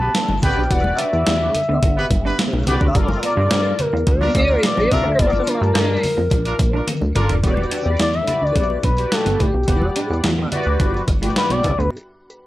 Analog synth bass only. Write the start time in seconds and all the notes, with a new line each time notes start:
0.29 G1
0.43 A1
0.57 B1
0.71 E1
1.13 E2
1.27 E2
1.69 D2
1.83 G1
2.11 G1
2.53 B1
2.67 C2
2.81 D2
2.95 G1
3.37 G2
3.51 G2
3.93 E2
4.07 D2
4.35 D2
4.77 A#1
4.92 C2
5.05 D2
5.19 G1
5.61 G2
5.75 G2
6.17 F2
6.31 A#1
6.59 A#1
7.01 D2
7.16 G1
7.29 F1
7.44 E1
7.86 E2
7.99 E2
8.41 D2
8.56 B1
8.84 B1
9.26 G1
9.40 A1
9.54 B1
9.68 E1
10.10 E2
10.24 E2
10.66 D2
10.80 G1
11.08 G1
11.50 B1
11.64 C2
11.79 D2